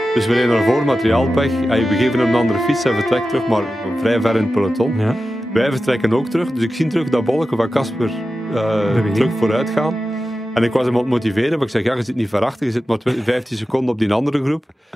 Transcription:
0.00 0.29 A4 medium
0.31 0.48 G4 medium
0.50 0.67 E4 medium
0.67 0.86 F4 medium
0.86 1.05 E4 medium
1.05 1.24 F2 medium
1.26 1.43 B3 medium
1.42 1.78 C4 medium
1.79 2.14 D4 medium
2.15 2.49 E4 medium
2.50 2.85 F4 medium
2.86 3.04 G4 medium
3.06 3.24 F4 medium
3.25 3.62 E4 medium
3.62 3.81 D4 medium
3.84 4.02 C4 medium
4.03 4.22 B3 medium
4.25 4.43 D4 medium
4.43 4.62 B3 medium
4.64 4.72 C4 medium
4.84 5.03 B3 medium
5.05 5.47 A3 medium
5.51 5.70 G3 medium
5.71 6.15 G#3 medium
6.17 6.39 B3 medium
6.41 6.49 C4 medium
6.65 7.69 B3 medium
7.73 7.95 A2 medium
7.97 9.98 E3 soft
7.97 11.74 A3 medium

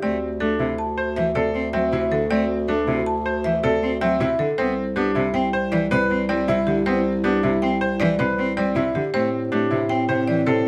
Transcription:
0.02 4.47 D2 medium
0.02 0.17 A3 medium
0.02 0.27 C4 medium
0.02 4.35 F#4 medium
0.02 0.27 D5 medium
0.40 0.55 A3 medium
0.40 0.65 D4 medium
0.40 0.65 A4 medium
0.59 0.74 C3 medium
0.59 0.84 E4 medium
0.78 1.03 A5 medium
0.98 1.22 C5 medium
1.16 1.31 E3 medium
1.16 1.41 E5 medium
1.35 1.50 C3 medium
1.35 1.60 A4 medium
1.35 1.60 D5 medium
1.54 1.69 C4 medium
1.73 1.88 F#3 medium
1.73 1.98 C4 medium
1.73 1.98 E5 medium
1.92 2.07 C3 medium
1.92 2.17 E4 medium
2.11 2.26 D3 medium
2.11 2.36 A4 medium
2.30 2.45 A3 medium
2.30 2.55 C4 medium
2.30 2.55 D5 medium
2.68 2.83 A3 medium
2.68 2.93 D4 medium
2.68 2.93 A4 medium
2.88 3.02 C3 medium
2.88 3.12 E4 medium
3.06 3.31 A5 medium
3.26 3.50 C5 medium
3.44 3.59 E3 medium
3.44 3.69 E5 medium
3.63 3.78 C3 medium
3.63 3.88 A4 medium
3.63 3.88 D5 medium
3.83 3.97 C4 medium
4.01 4.16 F#3 medium
4.01 4.26 C4 medium
4.01 4.26 E5 medium
4.20 4.35 C3 medium
4.20 4.45 E4 loud
4.39 4.54 D3 medium
4.39 4.64 A4 medium
4.58 9.02 C2 medium
4.58 4.73 B3 medium
4.58 4.83 C4 medium
4.58 8.91 E4 medium
4.58 4.83 C5 medium
4.96 5.11 B3 medium
4.96 5.21 D4 medium
4.96 5.21 G4 medium
5.15 5.30 C3 medium
5.15 5.40 E4 medium
5.34 5.48 C4 medium
5.34 5.59 G5 medium
5.53 5.78 C5 medium
5.72 5.86 E3 loud
5.72 5.97 D5 medium
5.91 6.06 C3 medium
5.91 6.16 B4 loud
5.91 6.16 C5 medium
6.10 6.25 C4 medium
6.29 6.44 G3 medium
6.29 6.54 C4 medium
6.29 6.54 D5 medium
6.48 6.62 C3 medium
6.48 6.73 E4 loud
6.67 6.82 D3 medium
6.67 6.92 G4 medium
6.86 7.00 B3 medium
6.86 7.11 C4 medium
6.86 7.11 C5 medium
7.24 7.38 B3 medium
7.24 7.49 D4 medium
7.24 7.49 G4 medium
7.43 7.57 C3 medium
7.43 7.68 E4 medium
7.62 7.77 C4 medium
7.62 7.87 G5 medium
7.81 8.06 C5 medium
8.00 8.15 E3 loud
8.00 8.25 D5 loud
8.19 8.33 C3 medium
8.19 8.44 B4 medium
8.19 8.44 C5 medium
8.38 8.52 C4 medium
8.57 8.71 G3 medium
8.57 8.82 C4 medium
8.57 8.82 D5 medium
8.75 8.90 C3 medium
8.75 9.01 E4 medium
8.95 9.09 D3 medium
8.95 9.20 G4 medium
9.14 10.67 A2 medium
9.14 9.28 A3 medium
9.14 9.39 C4 medium
9.14 10.67 C4 medium
9.14 9.39 C5 medium
9.52 9.66 A3 medium
9.52 9.77 D4 medium
9.52 9.77 G4 medium
9.71 9.85 C3 medium
9.71 9.96 E4 medium
9.89 10.04 C4 medium
9.89 10.15 G5 medium
10.09 10.23 C3 medium
10.09 10.34 C5 medium
10.28 10.42 E3 medium
10.28 10.53 D5 medium
10.46 10.61 C3 medium
10.46 10.67 A4 medium
10.46 10.67 C5 medium

